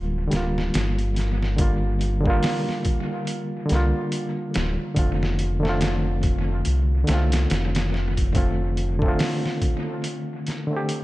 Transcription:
Already playing: analog synth bass D1, reed electric piano D3 G3 A#3 F4
0.27 reed electric piano D3 G3
0.31 analog synth bass D1, reed electric piano A#3, snare, closed hi-hat
0.37 reed electric piano F4
0.58 snare
0.74 analog synth bass G1, snare, closed hi-hat
0.98 closed hi-hat
1.16 snare, closed hi-hat
1.43 snare
1.56 reed electric piano D3 G3 A#3, kick, closed hi-hat
1.61 reed electric piano F4
2.01 closed hi-hat
2.21 reed electric piano D3 G3
2.26 reed electric piano A#3, kick
2.30 reed electric piano F4
2.43 snare, open hi-hat
2.69 snare
2.85 kick, closed hi-hat
3.27 closed hi-hat
3.66 reed electric piano D3 G3, closed hi-hat
3.71 analog synth bass C2, reed electric piano A#3, snare
3.75 reed electric piano F4
4.12 closed hi-hat
4.54 analog synth bass D1, snare, closed hi-hat
4.94 analog synth bass F1, reed electric piano D3 A3 C4, kick, closed hi-hat
4.99 reed electric piano F4
5.23 snare
5.39 closed hi-hat
5.60 reed electric piano D3 A3
5.65 reed electric piano C4, snare
5.69 reed electric piano F4
5.81 snare, closed hi-hat
6.23 kick, closed hi-hat
6.65 analog synth bass C2, closed hi-hat
7.05 reed electric piano D3 A3, closed hi-hat
7.09 analog synth bass C2, reed electric piano C4, snare
7.14 reed electric piano F4
7.32 snare, closed hi-hat
7.50 analog synth bass F1, snare, closed hi-hat
7.75 snare, closed hi-hat
7.94 snare
8.17 kick, closed hi-hat
8.33 reed electric piano D3 A3 C4, kick, closed hi-hat
8.38 reed electric piano F4
8.77 closed hi-hat
8.99 reed electric piano D3 A3, kick
9.05 reed electric piano C4 F4
9.19 snare, open hi-hat
9.46 snare
9.62 kick, closed hi-hat
10.04 closed hi-hat
10.47 snare, closed hi-hat
10.67 reed electric piano D3 A3
10.73 reed electric piano C4 G4
10.89 closed hi-hat

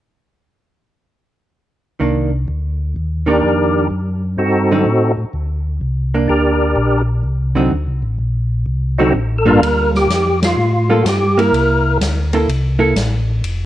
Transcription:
2.00 tonewheel organ C2, hollow-body jazz guitar D#3 A#3 D4
2.48 tonewheel organ D2
2.96 tonewheel organ D#2
3.26 hollow-body jazz guitar D#3 A#3 D4, tonewheel organ D4 G4 A#4
3.43 tonewheel organ F2
3.90 tonewheel organ F#2
4.37 tonewheel organ G2 C4 D#4 F#4 A4
4.71 hollow-body jazz guitar D3 F#3 C4 D#4
4.85 tonewheel organ A2
5.17 tonewheel organ A2
5.33 tonewheel organ D2
5.81 tonewheel organ C2
6.14 hollow-body jazz guitar A#3 D4
6.28 tonewheel organ D2 D4 G4 A#4
6.76 tonewheel organ A#1
7.24 tonewheel organ C2
7.55 hollow-body jazz guitar D3 F#3 C4 D#4
7.72 tonewheel organ D2
7.87 tonewheel organ C2
8.03 tonewheel organ A1
8.19 tonewheel organ A#1
8.66 tonewheel organ C2
8.98 hollow-body jazz guitar D3 F#3 C4 D#4, tonewheel organ C4 D#4 F#4 A4
9.13 tonewheel organ A1
9.39 tonewheel organ A4
9.46 tonewheel organ G2 A#3 D4 F4 A4 A#4, hollow-body jazz guitar G3 A#3 F4
9.61 tonewheel organ D2, ride
9.95 tonewheel organ G4, snare
10.09 tonewheel organ F2, snare, hi-hat pedal, ride
10.43 tonewheel organ F4, snare, ride
10.57 tonewheel organ A2
10.90 hollow-body jazz guitar G3 A#3 F4 A4
11.02 tonewheel organ G2 F#4, snare, hi-hat pedal, ride
11.09 tonewheel organ G4
11.38 hollow-body jazz guitar A#3 E4, tonewheel organ A#4, ride
11.52 tonewheel organ C2, ride
12.00 tonewheel organ D2, snare, hi-hat pedal, ride
12.33 hollow-body jazz guitar A#3 E4 A4, ride
12.47 tonewheel organ C2, ride
12.79 hollow-body jazz guitar A#3 E4 A4
12.95 tonewheel organ A1, snare, hi-hat pedal, ride
13.42 tonewheel organ F1, ride

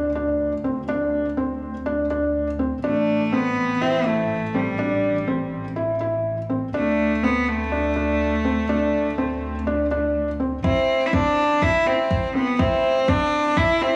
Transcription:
Already playing: double bass section D2
0.15 felt piano D4
0.64 felt piano C4
0.89 felt piano D4
1.37 felt piano C4
1.86 felt piano D4
2.10 felt piano D4
2.59 felt piano C4
2.84 double bass section A1, cello A3, felt piano D4
3.32 cello B3, felt piano C4
3.81 cello C4, felt piano E4
4.06 cello A3, felt piano E4
4.54 cello G3, felt piano C4
4.79 felt piano D4
5.28 felt piano C4
5.76 felt piano E4
6.01 felt piano E4
6.50 felt piano C4
6.74 double bass section D2, cello A3, felt piano D4
7.23 cello B3, felt piano C4
7.48 cello A3
7.72 felt piano D4
7.96 felt piano D4
8.45 felt piano C4
8.69 felt piano D4
9.18 felt piano C4
9.67 felt piano D4
9.91 felt piano D4
10.40 felt piano C4
10.64 double bass section A1, cello C4, felt piano E4, kick, mid tom
11.01 mid tom
11.06 cello E4
11.13 felt piano C4, cello D4, kick
11.37 mid tom
11.62 felt piano E4, cello E4, kick
11.74 mid tom
11.86 cello C4, felt piano E4
12.11 kick, mid tom
12.35 cello B3, felt piano C4
12.47 mid tom
12.59 cello C4, felt piano E4, kick
12.84 mid tom
13.08 felt piano C4, cello D4, kick
13.20 mid tom
13.57 cello E4, felt piano E4, kick
13.81 cello C4, felt piano E4

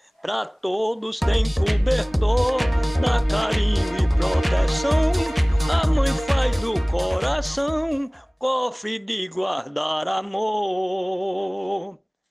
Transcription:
1.21 acid bass D#2, synth stab A#3 D#4 A#4, string section D#4, kick, closed hi-hat
1.34 acid bass C#2, closed hi-hat
1.45 acid bass D#3, open hi-hat
1.57 acid bass D#2, cross-stick
1.68 acid bass D#3, kick, clap, closed hi-hat
1.80 acid bass D#1, string section A#4
1.91 acid bass D#3, open hi-hat
2.03 closed hi-hat
2.14 acid bass D#2, kick, closed hi-hat
2.33 acid bass F2, string section F5, open hi-hat
2.49 cross-stick, closed hi-hat
2.60 acid bass D#2, synth stab A#3 D#4 A#4, kick, clap, closed hi-hat
2.72 acid bass C#2, synth stab A#3 D#4 A#4, closed hi-hat
2.83 acid bass D#3, cross-stick, open hi-hat
2.95 acid bass D#2, closed hi-hat
3.06 acid bass D#3, synth stab A#3 D#4 A#4, kick, closed hi-hat
3.18 acid bass D#1, closed hi-hat
3.29 acid bass D#3, open hi-hat
3.41 cross-stick, clap, closed hi-hat
3.52 acid bass D#2, kick, clap, closed hi-hat
3.76 acid bass F2, open hi-hat
3.87 closed hi-hat
3.99 acid bass D#2, kick, closed hi-hat
4.11 acid bass C#2, closed hi-hat
4.22 acid bass D#3, open hi-hat
4.34 acid bass D#2, cross-stick, closed hi-hat
4.45 acid bass D#3, synth stab A#3 D#4 A#4, kick, clap, closed hi-hat
4.57 acid bass D#1, synth stab A#3 D#4 A#4, closed hi-hat
4.68 acid bass D#3, cross-stick, open hi-hat
4.80 closed hi-hat
4.91 acid bass D#2, synth stab A#3 D#4 A#4, kick, closed hi-hat, shaker
5.03 closed hi-hat
5.13 acid bass F2, open hi-hat, shaker
5.26 cross-stick, shaker
5.37 acid bass D#2, kick, clap, closed hi-hat, shaker
5.49 acid bass C#2
5.60 acid bass D#3, open hi-hat, shaker
5.72 acid bass D#2, closed hi-hat, shaker
5.83 acid bass D#3, kick, closed hi-hat, shaker
5.95 acid bass D#1
6.06 acid bass D#3, open hi-hat, shaker
6.18 cross-stick, closed hi-hat, shaker
6.29 acid bass D#2, synth stab A#3 D#4 A#4, kick, clap, closed hi-hat, shaker
6.41 synth stab A#3 D#4 A#4, closed hi-hat, shaker
6.53 acid bass F2, cross-stick, open hi-hat, shaker
6.64 closed hi-hat, shaker
6.75 acid bass D#2, synth stab A#3 D#4 A#4, kick, closed hi-hat, shaker
6.87 acid bass C#2, closed hi-hat
6.99 acid bass D#3, open hi-hat, shaker
7.10 acid bass D#2, cross-stick, clap, closed hi-hat, shaker
7.22 acid bass D#3, kick, clap, closed hi-hat, shaker
7.34 acid bass D#1
7.45 acid bass D#3, open hi-hat, shaker
7.57 closed hi-hat, shaker
7.68 acid bass D#2, kick, closed hi-hat, shaker
7.80 closed hi-hat
7.91 acid bass F2, open hi-hat, shaker
8.03 cross-stick, closed hi-hat, shaker
8.14 acid bass D#2, synth stab A#3 D#4 A#4, kick, clap, closed hi-hat, shaker
8.26 acid bass C#2, synth stab A#3 D#4 A#4, closed hi-hat, shaker
8.37 acid bass D#3, cross-stick, open hi-hat, shaker
8.49 acid bass D#2, closed hi-hat, shaker

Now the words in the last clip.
Pra todos tem cobertor, dá carinho e proteção. A mãe faz do coração cofre de guardar amor.